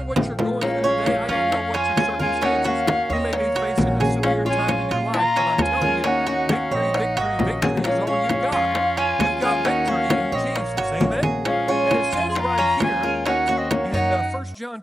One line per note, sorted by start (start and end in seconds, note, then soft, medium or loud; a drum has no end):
0.00 0.12 C2 loud
0.00 0.35 F5 medium
0.16 1.23 A#1 medium
0.16 0.38 F3 soft
0.16 0.38 A3 medium
0.16 0.39 C4 medium
0.16 0.38 F4 medium
0.16 high bongo soft
0.16 low bongo medium
0.16 high conga medium
0.16 high timbale loud
0.39 0.60 F3 medium
0.39 0.61 A3 medium
0.39 0.61 C4 medium
0.39 0.61 F4 medium
0.39 high conga medium
0.39 low timbale loud
0.61 0.83 F3 medium
0.61 0.84 G#3 medium
0.61 0.85 A#3 medium
0.61 0.84 C#4 medium
0.61 0.83 F4 medium
0.61 0.88 C#5 medium
0.61 high bongo medium
0.61 high conga soft
0.61 high timbale medium
0.84 1.06 G#3 medium
0.84 1.29 C#4 medium
0.84 1.06 C#4 medium
0.84 1.06 F4 medium
0.84 1.28 C#5 medium
0.84 1.30 F5 medium
0.84 high bongo soft
0.84 high conga soft
1.06 1.50 F3 soft
1.06 1.50 G#3 medium
1.06 1.51 C#4 medium
1.06 1.51 F4 medium
1.06 high bongo medium
1.06 high conga medium
1.06 high timbale medium
1.06 low timbale medium
1.29 1.93 F2 loud
1.29 1.76 C#4 medium
1.29 1.73 F4 medium
1.29 1.77 F5 loud
1.29 high bongo soft
1.29 high conga soft
1.29 high timbale medium
1.51 muted nylon-string guitar stroke medium
1.51 high bongo medium
1.51 high conga soft
1.51 high timbale medium
1.74 2.18 C#4 medium
1.74 2.20 F4 medium
1.74 2.20 G#5 loud
1.74 high bongo soft
1.74 high conga soft
1.74 high timbale medium
1.96 3.04 D#2 medium
1.96 2.18 F3 medium
1.96 2.19 G#3 medium
1.96 2.19 C#4 medium
1.96 2.18 F4 medium
1.96 high bongo soft
1.96 low bongo medium
1.96 high conga soft
1.96 high timbale loud
1.96 low timbale medium
2.19 2.42 G#3 medium
2.19 2.42 C#4 medium
2.19 2.41 F4 medium
2.19 2.45 F4 medium
2.19 2.42 A#4 medium
2.19 2.46 G#5 loud
2.19 high conga medium
2.41 2.64 D#3 medium
2.41 2.64 A#3 medium
2.41 2.64 C#4 medium
2.41 2.67 D#4 medium
2.41 2.63 F#4 medium
2.41 2.69 F#5 loud
2.41 high bongo medium
2.41 high conga soft
2.41 high timbale medium
2.65 2.87 A#3 medium
2.65 3.12 C#4 medium
2.65 2.87 C#4 medium
2.65 3.09 F#4 medium
2.65 2.87 F#4 medium
2.65 3.14 F5 loud
2.65 high bongo soft
2.65 high conga soft
2.65 high timbale medium
2.87 3.31 D#3 soft
2.87 3.32 A#3 medium
2.87 3.32 C#4 soft
2.87 3.32 F#4 medium
2.87 high bongo medium
2.87 high conga loud
2.87 high timbale medium
2.87 low timbale medium
3.10 3.52 D#2 loud
3.10 3.33 C4 medium
3.10 3.54 C#5 medium
3.10 3.34 D#5 medium
3.10 high bongo soft
3.10 high conga soft
3.32 3.97 A#3 medium
3.32 3.98 C#5 medium
3.32 muted nylon-string guitar stroke medium
3.32 high bongo medium
3.32 high conga soft
3.32 high timbale medium
3.55 3.76 C2 medium
3.55 3.99 F#4 medium
3.55 high bongo soft
3.55 high conga soft
3.55 high timbale medium
3.77 4.84 A#1 medium
3.77 3.99 D#3 medium
3.77 4.00 A#3 medium
3.77 3.99 C#4 medium
3.77 3.98 F#4 medium
3.77 high bongo soft
3.77 low bongo medium
3.77 high conga medium
3.77 low timbale medium
4.00 4.23 A#3 medium
4.00 4.22 C#4 medium
4.00 4.22 F#4 medium
4.00 4.44 G#4 medium
4.00 high conga medium
4.00 high timbale medium
4.23 4.45 F3 medium
4.23 4.45 G#3 medium
4.23 4.33 C#4 medium
4.23 4.45 C#4 medium
4.23 4.44 F4 medium
4.23 4.31 F5 medium
4.23 high bongo medium
4.23 high timbale loud
4.45 4.67 G#3 medium
4.45 4.67 C#4 medium
4.45 4.67 F4 medium
4.45 4.88 F4 medium
4.45 4.90 C#5 medium
4.45 4.89 G#5 loud
4.45 high bongo soft
4.45 high conga soft
4.68 5.12 F3 medium
4.68 5.13 G#3 medium
4.68 5.13 C#4 medium
4.68 5.13 F4 medium
4.68 high bongo medium
4.68 high conga medium
4.68 high timbale medium
4.68 low timbale medium
4.91 5.55 A#2 loud
4.91 5.35 F4 medium
4.91 high bongo soft
4.91 high conga soft
4.91 high timbale medium
5.14 5.60 F4 medium
5.14 5.62 A#5 loud
5.14 muted nylon-string guitar stroke medium
5.14 high bongo medium
5.14 high conga soft
5.14 high timbale medium
5.36 5.80 C#4 medium
5.36 high bongo soft
5.36 high conga soft
5.36 high timbale medium
5.58 6.65 D#2 medium
5.58 5.80 F3 soft
5.58 5.81 G#3 medium
5.58 5.81 C#4 medium
5.58 6.07 F4 medium
5.58 5.80 F4 medium
5.58 6.08 G#5 loud
5.58 high bongo soft
5.58 low bongo medium
5.58 high conga soft
5.58 high timbale medium
5.58 low timbale medium
5.81 6.04 G#3 medium
5.81 6.04 C#4 medium
5.81 6.03 F4 medium
5.81 6.03 A#4 medium
5.81 high conga medium
6.04 6.26 D#3 medium
6.04 6.26 A#3 medium
6.04 6.26 C#4 medium
6.04 6.52 D#4 medium
6.04 6.25 F#4 medium
6.04 6.53 F#5 medium
6.04 high bongo medium
6.04 high conga soft
6.04 high timbale medium
6.26 6.49 A#3 medium
6.26 6.49 C#4 medium
6.26 6.48 F#4 medium
6.26 6.70 F#4 medium
6.26 high bongo soft
6.26 high conga soft
6.26 high timbale medium
6.49 6.93 D#3 medium
6.49 6.94 A#3 soft
6.49 6.94 C#4 medium
6.49 6.75 C#4 medium
6.49 6.94 F#4 medium
6.49 6.76 F5 medium
6.49 high bongo medium
6.49 high conga medium
6.49 high timbale medium
6.49 low timbale medium
6.71 7.13 A#1 loud
6.71 6.97 C4 medium
6.71 7.15 C#5 medium
6.71 6.98 D#5 medium
6.71 high bongo soft
6.71 high conga soft
6.94 7.19 D#4 medium
6.94 7.20 F#5 medium
6.94 muted nylon-string guitar stroke medium
6.94 high bongo medium
6.94 high conga soft
6.94 high timbale medium
7.17 7.38 G#1 medium
7.17 7.62 A#3 medium
7.17 7.61 F#4 medium
7.17 7.63 D#5 medium
7.17 high bongo soft
7.17 high conga soft
7.17 high timbale medium
7.39 8.46 A#1 medium
7.39 7.61 D#3 medium
7.39 7.61 A#3 soft
7.39 7.62 C#4 medium
7.39 7.61 F#4 medium
7.39 high bongo soft
7.39 low bongo medium
7.39 high conga medium
7.39 low timbale medium
7.62 7.84 A#3 medium
7.62 7.84 C#4 medium
7.62 7.84 F#4 medium
7.62 8.06 G#4 medium
7.62 high bongo loud
7.62 high conga medium
7.62 high timbale medium
7.77 low bongo medium
7.84 8.06 F3 medium
7.84 8.07 G#3 medium
7.84 8.08 A#3 medium
7.84 8.07 C#4 medium
7.84 8.06 F4 medium
7.84 8.09 C#5 medium
7.84 high bongo medium
7.84 high conga soft
7.84 high timbale medium
8.07 8.28 G#3 medium
8.07 8.52 C#4 medium
8.07 8.29 C#4 medium
8.07 8.29 F4 medium
8.07 8.51 C#5 medium
8.07 8.52 F5 loud
8.07 high bongo soft
8.07 high conga soft
8.29 8.73 F3 medium
8.29 8.74 G#3 medium
8.29 8.74 C#4 medium
8.29 8.74 F4 medium
8.29 high bongo medium
8.29 high conga medium
8.29 high timbale medium
8.29 low timbale medium
8.52 9.15 F2 medium
8.52 8.99 C#4 medium
8.52 8.96 F4 medium
8.52 8.99 F5 loud
8.52 high bongo soft
8.52 high conga soft
8.52 high timbale medium
8.74 muted nylon-string guitar stroke medium
8.74 high bongo medium
8.74 high conga soft
8.74 high timbale medium
8.97 9.41 C#4 medium
8.97 9.42 F4 medium
8.97 9.42 G#5 loud
8.97 high bongo soft
8.97 high conga soft
8.97 high timbale medium
9.19 10.26 D#2 medium
9.19 9.41 F3 medium
9.19 9.41 G#3 medium
9.19 9.42 C#4 medium
9.19 9.40 F4 medium
9.19 high bongo soft
9.19 low bongo medium
9.19 high conga soft
9.19 high timbale medium
9.19 low timbale medium
9.41 9.64 G#3 medium
9.41 9.64 C#4 medium
9.41 9.63 F4 medium
9.41 9.67 F4 medium
9.41 9.64 A#4 medium
9.41 9.67 G#5 loud
9.65 9.86 D#3 medium
9.65 9.87 A#3 medium
9.65 9.87 C#4 medium
9.65 9.89 D#4 medium
9.65 9.86 F#4 medium
9.65 9.90 F#5 medium
9.65 high bongo medium
9.65 high conga soft
9.65 high timbale medium
9.87 10.09 A#3 medium
9.87 10.09 C#4 medium
9.87 10.34 C#4 medium
9.87 10.09 F#4 medium
9.87 10.31 F#4 medium
9.87 10.36 F5 loud
9.87 high bongo soft
9.87 high conga soft
9.87 high timbale medium
10.09 10.54 D#3 medium
10.09 10.54 A#3 soft
10.09 10.54 C#4 medium
10.09 10.54 F#4 medium
10.09 high bongo medium
10.09 high conga medium
10.09 high timbale medium
10.09 low timbale medium
10.32 10.74 A#1 medium
10.32 10.57 C4 medium
10.32 10.76 C#5 medium
10.32 10.58 D#5 medium
10.32 high bongo soft
10.32 high conga soft
10.55 11.23 A#3 medium
10.55 11.24 C#5 medium
10.55 muted nylon-string guitar stroke medium
10.55 high bongo medium
10.55 high conga soft
10.55 high timbale medium
10.77 10.98 G#1 medium
10.77 11.21 F#4 medium
10.77 high bongo soft
10.77 high conga soft
10.77 high timbale medium
11.00 12.06 A#1 loud
11.00 11.22 D#3 soft
11.00 11.22 A#3 medium
11.00 11.22 C#4 medium
11.00 11.21 F#4 medium
11.00 high bongo soft
11.00 low bongo medium
11.00 high conga medium
11.00 low timbale medium
11.22 11.45 A#3 medium
11.22 11.45 C#4 medium
11.22 11.44 F#4 medium
11.22 11.66 G#4 medium
11.22 high conga medium
11.22 high timbale medium
11.45 11.67 F3 medium
11.45 11.67 G#3 medium
11.45 11.67 C#4 medium
11.45 11.71 C#4 medium
11.45 11.67 F4 medium
11.45 11.71 F5 medium
11.45 high bongo medium
11.45 high conga soft
11.45 high timbale medium
11.68 11.90 G#3 medium
11.68 11.90 C#4 medium
11.68 11.89 F4 medium
11.68 12.28 F4 medium
11.68 12.12 C#5 medium
11.68 12.29 G#5 loud
11.68 high bongo soft
11.68 high conga soft
11.90 12.34 F3 medium
11.90 12.35 G#3 medium
11.90 12.35 C#4 medium
11.90 12.35 F4 medium
11.90 high bongo medium
11.90 high conga medium
11.90 high timbale medium
11.90 low timbale medium
12.13 12.76 F2 loud
12.13 12.57 F4 medium
12.13 high bongo soft
12.13 high conga soft
12.13 high timbale medium
12.29 12.38 G#4 medium
12.29 12.40 C6 medium
12.35 12.81 F4 medium
12.35 12.81 A#5 loud
12.35 muted nylon-string guitar stroke medium
12.35 high bongo medium
12.35 high conga soft
12.35 high timbale medium
12.58 13.02 C#4 medium
12.58 high bongo soft
12.58 high conga soft
12.58 high timbale medium
12.80 13.87 D#2 medium
12.80 13.02 F3 soft
12.80 13.03 G#3 medium
12.80 13.03 C#4 medium
12.80 13.23 F4 medium
12.80 13.02 F4 medium
12.80 13.23 G#5 loud
12.80 high bongo soft
12.80 low bongo medium
12.80 high conga soft
12.80 high timbale loud
12.80 low timbale medium
13.03 13.26 G#3 medium
13.03 13.25 C#4 medium
13.03 13.25 F4 medium
13.03 13.25 A#4 medium
13.26 13.47 D#3 medium
13.26 13.47 A#3 medium
13.26 13.47 C#4 medium
13.26 13.48 C#4 medium
13.26 13.58 D#4 medium
13.26 13.46 F#4 medium
13.26 13.59 F#5 loud
13.26 high bongo medium
13.26 high conga soft
13.26 high timbale medium
13.48 13.70 A#3 medium
13.48 13.70 C#4 medium
13.48 13.69 F#4 medium
13.48 13.92 F#4 medium
13.48 high bongo soft
13.48 high conga soft
13.48 high timbale medium
13.57 13.73 C4 medium
13.57 13.73 D#5 medium
13.70 14.14 D#3 soft
13.70 14.15 A#3 medium
13.70 13.93 A#3 medium
13.70 14.15 C#4 medium
13.70 14.15 F#4 medium
13.70 13.94 C#5 medium
13.70 high bongo medium
13.70 high conga medium
13.70 high timbale medium
13.70 low timbale medium
13.93 14.54 F#2 loud
13.93 14.35 D#4 medium
13.93 14.15 C#5 medium
13.93 14.36 F#5 medium
13.93 high bongo soft
13.93 high conga soft